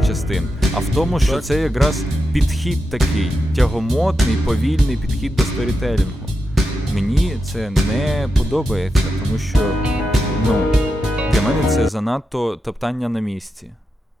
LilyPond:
<<
  \new Staff \with { instrumentName = "Grand piano" } { \time 4/4 \key gis \dorian \tempo 4 = 101 <e' cis''>16 r2. r8. | r1 | r1 | r1 |
<b dis' gis' b'>8 r16 <b dis' gis' b'>8 r16 <b dis' gis' ais'>8. r16 <b dis' gis' b'>8 r16 <b dis' gis' cis''>16 <cis' dis' fis' ais'>8 | }
  \new Staff \with { instrumentName = "Grand piano" } { \clef bass \time 4/4 \key gis \dorian r1 | r1 | r1 | r1 |
gis,4. r2 dis8 | }
  \new Staff \with { instrumentName = "Clean electric guitar" } { \time 4/4 \key gis \dorian r1 | r1 | r1 | r1 |
r8 b16 r4 r16 dis'16 r8 cis'16 dis'8. r16 | }
  \new Staff \with { instrumentName = "String section" } { \time 4/4 \key gis \dorian r1 | r1 | r1 | r1 |
<gis b dis'>2.~ <gis b dis'>8 <dis ais cis' fis' eis''>8 | }
  \new Staff \with { instrumentName = "Fingered electric bass" } { \clef bass \time 4/4 \key gis \dorian gis,,4 gis,,8 gis,,8. r16 gis,,8 gis,,8 dis,8~ | dis,4 dis,8 dis,8. r16 dis,8 dis,8 dis,8 | gis,,4 gis,,8 gis,,8. r16 gis,,8 gis,,8 fis,,8~ | fis,,4 fis,,8 fis,,8. r16 fis,,8 fis,,8 fis,,8 |
gis,,4 gis,,8 gis,,8. r16 gis,,8 gis,,8 dis,8 | }
  \new DrumStaff \with { instrumentName = "Drums" } \drummode { \time 4/4 <cymc bd>8 <hh tomfh>8 <hc hh bd sn>8 <hh tomfh>8 <hh bd>8 hh8 <hc hh bd sn>8 hh8 | <hh bd>8 <hh tomfh>8 <hc hh bd sn>8 <hh tomfh>8 <hh bd>8 hh8 <hc hh bd sn>8 hh8 | <hh bd>8 <hh tomfh>8 <hc hh bd sn>8 <hh tomfh>8 <hh bd>8 hh8 <hc hh bd sn>8 hh8 | <hh bd>8 hh8 <hc hh bd sn>8 <hh tomfh>8 <hh bd>8 hh8 <hc hh bd sn>8 hh8 |
<hh bd>8 <hh tomfh>8 <hc hh bd sn>8 <hh tomfh>8 <hh bd>8 hh8 <hc hh bd sn>8 hh8 | }
>>